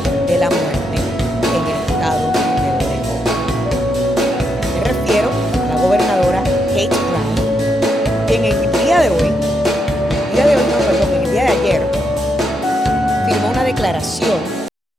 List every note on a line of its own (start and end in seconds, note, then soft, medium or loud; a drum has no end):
0.00 0.50 F#1 loud
0.00 0.54 F#4 medium
0.00 tambourine soft
0.05 1.87 F#2 medium
0.05 0.49 F#2 medium
0.05 0.50 C#3 medium
0.05 0.50 E3 medium
0.05 0.51 A#3 medium
0.05 0.52 C#4 medium
0.05 0.52 F#4 medium
0.05 0.70 C#5 medium
0.05 kick loud
0.05 closed hi-hat medium
0.27 0.73 A#3 medium
0.27 closed hi-hat medium
0.27 tambourine medium
0.50 0.96 F#2 medium
0.50 0.97 C#3 medium
0.50 0.95 E3 medium
0.50 0.96 A#3 medium
0.50 0.98 C#4 medium
0.50 0.96 E4 medium
0.50 0.99 F#4 medium
0.50 snare loud
0.50 closed hi-hat loud
0.50 tambourine medium
0.73 0.93 F#1 medium
0.73 1.18 A#3 medium
0.73 1.91 E5 loud
0.73 kick medium
0.73 closed hi-hat medium
0.96 1.16 F#1 medium
0.96 1.19 E3 medium
0.96 1.20 A#3 medium
0.96 1.20 C#4 medium
0.96 1.08 D4 medium
0.96 kick medium
0.96 snare soft
0.96 closed hi-hat medium
0.96 tambourine soft
1.00 1.18 F#4 medium
1.08 1.65 E4 medium
1.19 1.58 A#1 medium
1.19 2.11 A#3 medium
1.19 1.43 A#3 medium
1.19 1.43 C#4 soft
1.19 1.42 F#4 medium
1.19 kick medium
1.19 closed hi-hat medium
1.19 tambourine medium
1.23 1.42 E3 soft
1.43 1.65 F#2 medium
1.43 1.65 C#3 medium
1.43 1.66 E3 medium
1.43 1.66 A#3 medium
1.43 1.65 C#4 medium
1.43 3.25 F#4 medium
1.43 1.64 F#4 medium
1.43 snare loud
1.43 closed hi-hat medium
1.43 tambourine loud
1.65 1.85 E1 medium
1.65 1.88 E3 soft
1.65 1.88 A#3 medium
1.65 1.88 C#4 medium
1.65 2.34 E4 medium
1.65 1.88 F#4 medium
1.65 open hi-hat medium
1.65 tambourine medium
1.88 2.43 F#1 loud
1.88 2.33 F#2 medium
1.88 3.71 F#2 medium
1.88 2.34 C#3 medium
1.88 2.34 E3 medium
1.88 2.35 A#3 medium
1.88 2.36 C#4 medium
1.88 2.37 F#4 medium
1.88 2.82 F#5 loud
1.88 kick loud
1.88 closed hi-hat medium
1.88 tambourine soft
2.11 2.57 A#3 medium
2.11 closed hi-hat medium
2.11 tambourine medium
2.34 2.80 F#2 medium
2.34 2.80 C#3 medium
2.34 2.79 E3 medium
2.34 2.80 A#3 medium
2.34 2.82 C#4 medium
2.34 2.46 D4 medium
2.34 2.83 F#4 medium
2.34 snare loud
2.34 closed hi-hat loud
2.34 tambourine medium
2.46 2.80 E4 medium
2.57 2.76 F#1 medium
2.57 3.02 A#3 medium
2.57 kick medium
2.57 closed hi-hat medium
2.57 tambourine soft
2.80 2.99 C#2 medium
2.80 3.03 E3 medium
2.80 3.03 A#3 medium
2.80 3.04 C#4 medium
2.80 2.92 D4 medium
2.80 3.03 F#4 medium
2.80 3.48 E5 loud
2.80 kick medium
2.80 closed hi-hat medium
2.92 3.48 E4 soft
3.02 3.41 A#1 medium
3.02 3.76 A#3 medium
3.02 3.26 C#4 medium
3.02 3.26 F#4 medium
3.02 closed hi-hat medium
3.02 tambourine soft
3.07 3.25 E3 soft
3.07 3.26 A#3 soft
3.25 3.48 F#2 medium
3.25 3.49 C#3 medium
3.25 3.49 E3 medium
3.25 3.49 A#3 medium
3.25 3.49 C#4 medium
3.25 5.08 F#4 medium
3.25 3.47 F#4 medium
3.25 snare loud
3.25 closed hi-hat medium
3.25 tambourine medium
3.48 3.68 A#1 medium
3.48 3.71 E3 soft
3.48 3.71 A#3 medium
3.48 3.71 C#4 medium
3.48 3.76 E4 medium
3.48 3.71 F#4 medium
3.48 kick loud
3.48 closed hi-hat medium
3.48 tambourine medium
3.65 3.73 D5 medium
3.71 4.25 B1 loud
3.71 4.15 B2 medium
3.71 5.52 B2 medium
3.71 4.16 F#3 medium
3.71 4.17 B3 medium
3.71 4.18 C#4 medium
3.71 4.18 F#4 medium
3.71 4.33 C#5 medium
3.71 kick loud
3.71 closed hi-hat medium
3.71 tambourine soft
3.94 4.39 B3 medium
3.94 closed hi-hat medium
3.94 tambourine medium
4.16 4.62 B2 medium
4.16 4.61 F#3 medium
4.16 4.63 B3 medium
4.16 4.62 C#4 medium
4.16 4.64 C#4 medium
4.16 4.64 F#4 medium
4.16 snare loud
4.16 closed hi-hat loud
4.16 tambourine medium
4.33 4.41 F#5 medium
4.39 4.59 B1 medium
4.39 4.85 B3 medium
4.39 5.54 E5 loud
4.39 kick medium
4.39 closed hi-hat medium
4.62 4.82 C#2 loud
4.62 4.85 F#3 medium
4.62 4.86 B3 medium
4.62 5.30 C#4 medium
4.62 4.86 C#4 medium
4.62 4.84 F#4 medium
4.62 kick medium
4.62 snare soft
4.62 closed hi-hat medium
4.62 tambourine soft
4.85 5.24 C#2 medium
4.85 5.76 B3 medium
4.85 5.08 B3 soft
4.85 5.09 C#4 soft
4.85 5.08 F#4 medium
4.85 kick medium
4.85 closed hi-hat medium
4.85 tambourine medium
5.08 5.31 B2 medium
5.08 5.31 F#3 medium
5.08 5.32 B3 medium
5.08 5.31 C#4 medium
5.08 6.89 F#4 medium
5.08 5.29 F#4 medium
5.08 snare loud
5.08 closed hi-hat medium
5.08 tambourine loud
5.30 5.51 A1 medium
5.30 5.98 C#4 medium
5.30 5.54 C#4 medium
5.30 5.54 F#4 medium
5.30 open hi-hat medium
5.30 tambourine medium
5.34 5.54 B3 soft
5.52 6.08 B1 loud
5.52 7.18 B2 medium
5.52 5.98 B2 medium
5.52 5.98 F#3 medium
5.52 6.00 B3 medium
5.52 6.00 C#4 medium
5.52 6.00 F#4 medium
5.52 6.47 F#5 loud
5.52 kick loud
5.52 closed hi-hat medium
5.52 tambourine soft
5.76 6.22 B3 medium
5.76 closed hi-hat medium
5.76 tambourine medium
5.99 6.45 B2 medium
5.99 6.44 F#3 medium
5.99 6.46 B3 medium
5.99 6.44 C#4 medium
5.99 6.47 C#4 medium
5.99 snare loud
5.99 closed hi-hat loud
5.99 tambourine medium
6.22 6.42 B1 medium
6.22 6.67 B3 medium
6.22 kick medium
6.22 closed hi-hat medium
6.44 6.65 F#1 loud
6.44 6.68 F#3 medium
6.44 6.69 B3 medium
6.44 7.59 C#4 medium
6.44 6.68 C#4 medium
6.44 7.14 C#5 medium
6.44 kick medium
6.44 snare soft
6.44 closed hi-hat medium
6.44 tambourine soft
6.48 6.66 F#4 medium
6.67 7.08 F#1 medium
6.67 7.39 B3 medium
6.67 6.90 B3 soft
6.67 6.91 C#4 soft
6.67 6.91 F#4 medium
6.67 closed hi-hat medium
6.67 tambourine soft
6.89 7.13 B2 medium
6.89 7.14 F#3 medium
6.89 7.14 B3 medium
6.89 7.14 C#4 medium
6.89 7.18 F#4 medium
6.89 7.13 F#4 medium
6.89 snare loud
6.89 closed hi-hat medium
6.89 tambourine loud
7.14 7.82 A1 medium
7.14 7.36 A3 medium
7.14 7.37 E4 medium
7.14 7.38 A4 medium
7.14 7.37 C#5 medium
7.14 open hi-hat medium
7.14 tambourine medium
7.36 10.86 A3 medium
7.36 7.83 A3 medium
7.36 7.82 B3 medium
7.36 7.83 E4 medium
7.36 7.84 A4 medium
7.36 8.07 C#5 loud
7.36 7.84 C#5 medium
7.36 kick loud
7.36 closed hi-hat medium
7.36 tambourine soft
7.59 8.03 C#4 medium
7.59 closed hi-hat medium
7.59 tambourine medium
7.82 8.31 A3 medium
7.82 8.26 B3 medium
7.82 8.27 E4 medium
7.82 8.29 A4 medium
7.82 8.30 C#5 medium
7.82 snare loud
7.82 closed hi-hat loud
7.82 tambourine medium
8.04 8.25 A1 medium
8.04 8.49 C#4 medium
8.04 8.30 E5 loud
8.04 kick medium
8.04 closed hi-hat medium
8.04 tambourine soft
8.28 8.48 A1 loud
8.28 8.51 B3 medium
8.28 8.95 E4 medium
8.28 8.51 E4 medium
8.28 8.51 A4 medium
8.28 8.73 C#5 loud
8.28 8.49 C#5 medium
8.28 kick medium
8.28 snare soft
8.28 closed hi-hat medium
8.50 8.90 B1 medium
8.50 9.24 C#4 medium
8.50 8.74 E4 soft
8.50 8.74 A4 soft
8.50 8.74 C#5 medium
8.50 kick medium
8.50 closed hi-hat medium
8.50 tambourine medium
8.73 8.97 A3 medium
8.73 8.97 B3 medium
8.73 8.97 E4 medium
8.73 8.97 A4 medium
8.73 9.24 B4 medium
8.73 8.99 C#5 loud
8.73 8.95 C#5 medium
8.73 snare loud
8.73 closed hi-hat medium
8.73 tambourine medium
8.95 9.16 C#2 medium
8.95 9.08 D4 medium
8.95 9.20 E4 soft
8.95 9.20 A4 medium
8.95 9.19 C#5 soft
8.95 10.33 D5 loud
8.95 open hi-hat medium
8.95 tambourine medium
9.08 9.24 E4 soft
9.19 9.74 D2 loud
9.19 9.65 D3 medium
9.19 11.27 D3 medium
9.19 9.65 F#3 medium
9.19 9.66 A3 medium
9.19 9.66 D4 medium
9.19 9.66 F#4 medium
9.19 9.67 D5 medium
9.19 kick loud
9.19 closed hi-hat medium
9.19 tambourine soft
9.42 9.88 D4 medium
9.42 closed hi-hat medium
9.42 tambourine medium
9.65 10.57 D3 medium
9.65 10.58 F#3 medium
9.65 10.10 A3 medium
9.65 10.12 D4 loud
9.65 10.11 F#4 medium
9.65 10.13 F#4 medium
9.65 10.14 D5 loud
9.65 snare loud
9.65 closed hi-hat loud
9.65 tambourine medium
9.88 10.17 D2 loud
9.88 10.34 D4 medium
9.88 kick medium
9.88 closed hi-hat medium
9.88 tambourine soft
10.11 10.34 A3 medium
10.11 10.35 D4 medium
10.11 10.79 F#4 medium
10.11 10.34 F#4 medium
10.11 kick medium
10.11 snare medium
10.11 tambourine soft
10.15 10.33 D5 medium
10.34 10.73 D2 medium
10.34 10.57 A3 medium
10.34 11.24 D4 medium
10.34 10.58 D4 soft
10.34 10.58 F#4 medium
10.34 10.80 D5 medium
10.34 10.57 D5 medium
10.34 snare medium
10.34 tambourine soft
10.45 snare medium
10.57 10.80 D3 medium
10.57 10.80 F#3 medium
10.57 10.81 A3 medium
10.57 10.80 D4 medium
10.57 10.79 F#4 medium
10.57 11.70 A4 medium
10.57 10.77 D5 medium
10.57 snare medium
10.57 tambourine medium
10.68 snare medium
10.78 10.99 C#2 medium
10.78 11.02 A3 soft
10.78 11.03 D4 medium
10.78 11.47 F#4 medium
10.78 11.03 F#4 medium
10.78 11.26 C#5 loud
10.78 11.02 D5 medium
10.78 snare loud
10.78 tambourine medium
10.92 snare loud
11.02 11.32 D2 medium
11.02 11.47 D3 medium
11.02 11.49 A3 medium
11.02 11.50 C#4 medium
11.02 11.49 F#4 medium
11.02 kick loud
11.02 closed hi-hat medium
11.24 12.62 C#4 medium
11.24 11.48 B4 medium
11.24 closed hi-hat medium
11.36 11.66 C#2 medium
11.48 11.71 D3 medium
11.48 11.72 A3 medium
11.48 11.70 C#4 medium
11.48 11.92 F#4 medium
11.48 11.68 F#4 medium
11.48 11.73 B4 medium
11.48 snare loud
11.48 closed hi-hat medium
11.70 11.90 B1 medium
11.70 11.92 A3 soft
11.70 11.94 C#4 soft
11.70 11.93 F#4 soft
11.70 12.16 A4 medium
11.70 11.94 C#5 medium
11.70 kick medium
11.70 closed hi-hat medium
11.93 12.13 C#2 medium
11.93 12.39 D3 medium
11.93 12.40 A3 medium
11.93 12.39 F#4 medium
11.93 12.41 F#4 medium
11.93 12.42 D5 loud
11.93 kick medium
11.93 closed hi-hat medium
12.16 12.55 C#2 medium
12.16 13.56 A4 medium
12.16 closed hi-hat medium
12.39 12.63 D3 medium
12.39 12.63 A3 soft
12.39 12.61 C#4 medium
12.39 13.31 F#4 medium
12.39 12.63 E5 loud
12.39 snare loud
12.39 closed hi-hat medium
12.43 12.60 F#4 medium
12.61 12.86 A3 soft
12.61 12.86 C#4 soft
12.61 13.08 C#4 medium
12.61 12.85 F#4 medium
12.61 13.96 F#5 loud
12.61 open hi-hat medium
12.85 13.15 D2 medium
12.85 13.30 D3 medium
12.85 14.68 D3 medium
12.85 13.32 A3 medium
12.85 13.33 C#4 medium
12.85 13.33 F#4 medium
12.85 kick loud
12.85 closed hi-hat medium
13.08 14.46 C#4 medium
13.08 closed hi-hat medium
13.19 13.49 G2 medium
13.31 13.54 D3 medium
13.31 13.55 A3 medium
13.31 13.55 C#4 medium
13.31 13.44 E4 medium
13.31 snare loud
13.31 closed hi-hat medium
13.35 13.53 F#4 medium
13.44 13.78 F#4 soft
13.54 13.74 F#2 medium
13.54 13.78 A3 soft
13.54 13.78 C#4 medium
13.54 13.77 F#4 medium
13.54 14.01 A4 medium
13.54 kick medium
13.54 closed hi-hat medium
13.76 13.96 F#2 medium
13.76 14.21 D3 medium
13.76 14.23 A3 medium
13.76 14.24 C#4 medium
13.76 14.22 F#4 medium
13.76 kick medium
13.76 closed hi-hat medium
13.81 14.25 F#4 medium
13.99 14.38 E2 medium
13.99 14.12 G4 medium
13.99 closed hi-hat medium
14.12 14.68 A4 medium
14.22 14.46 D3 medium
14.22 14.46 A3 medium
14.22 14.46 C#4 medium
14.22 14.68 F#4 medium
14.22 14.44 F#4 medium
14.22 snare loud
14.22 closed hi-hat medium
14.45 14.67 A3 soft
14.45 14.68 C#4 medium
14.45 14.68 F#4 medium
14.45 open hi-hat medium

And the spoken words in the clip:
de la muerte en el estado de Oregón. Me refiero a la gobernadora Kate Brown, quien en el día de hoy, día de hoy no, perdón, en el día de ayer, firmó una declaración